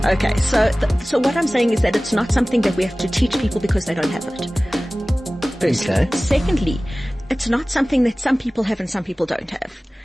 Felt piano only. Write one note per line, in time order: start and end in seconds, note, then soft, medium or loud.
0.03 0.11 G3 medium
0.20 0.28 G#3 medium
0.38 0.49 C4 medium
0.55 0.60 F3 medium
0.90 0.95 F3 medium
1.25 1.30 F3 medium
1.42 1.50 G#3 medium
1.60 1.71 C4 medium
1.77 1.82 F3 medium
2.12 2.17 F3 medium
2.29 2.37 G#3 medium
2.47 2.59 C4 medium
2.64 2.69 F3 medium
2.99 3.04 F3 medium
3.17 3.25 G#3 medium
3.34 3.46 C4 medium
3.52 3.56 F3 medium
3.87 3.91 F3 medium
4.04 4.12 G#3 medium
4.21 4.33 C4 medium
4.39 4.43 F3 medium
4.74 4.78 F3 medium
4.91 4.99 G#3 medium
5.09 5.20 C4 medium
5.26 5.31 F3 medium
5.61 5.66 F3 medium
5.78 5.86 G#3 medium
5.96 6.08 C4 medium
6.13 6.18 F3 medium
6.31 6.47 F3 medium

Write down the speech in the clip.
Okay. So, th- so what I'm saying is that it's not something that we have to teach people because they don't have it. Firstly. Okay. Secondly, it's not something that some people have and some people don't have.